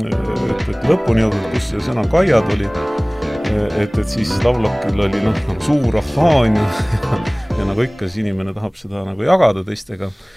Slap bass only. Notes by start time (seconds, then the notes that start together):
0.13 C2
0.49 G2
0.84 C2
1.08 E2
1.21 muted slap bass stroke
1.32 G2
1.45 E2
1.68 D2
1.80 D2
2.03 D2
2.40 A1
2.75 D2
3.11 muted slap bass stroke
3.22 D2
3.35 muted slap bass stroke
3.46 C2
3.70 D2
3.94 C2
4.30 G2
4.65 C2
4.89 E2
5.02 muted slap bass stroke
5.13 G2
5.25 E2
5.49 D2
5.60 D2
5.84 D2
6.21 A1
6.55 D2
6.79 D2
6.92 muted slap bass stroke
7.03 C2
7.16 A1
7.51 D2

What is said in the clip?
et, et lõpuni jõuda, et kust see sõna kaia tuli, et, et siis Lovelockil oli noh, nagu suur ahaa, on ju, ja, ja nagu ikka, siis inimene tahab seda nagu jagada teistega